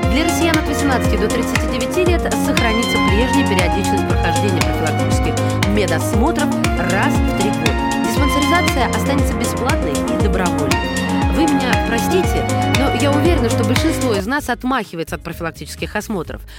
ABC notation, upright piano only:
X:1
M:4/4
L:1/16
Q:1/4=118
K:Gblyd
V:1 name="Upright piano"
C2 D E F B,2 C C B, C2 E C C E | B,2 D E F C2 D D C D2 E D D F | B,2 C D E B,2 C C B, C2 E C C E | B,2 D E F C2 D D C D2 F D D F |
C2 D E F B,2 C C B, C2 E C C E | B,2 D E F C2 D D C D2 E D D F | B,2 C D E B,2 C C B, C2 E C C E |]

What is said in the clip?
Для россиян от 18 до 39 лет сохранится прежняя периодичность прохождения профилактических медосмотров раз в три года. Диспансеризация останется без бесплатной и добровольной. Вы меня простите, но я уверена, что большинство из нас отмахивается от профилактических осмотров.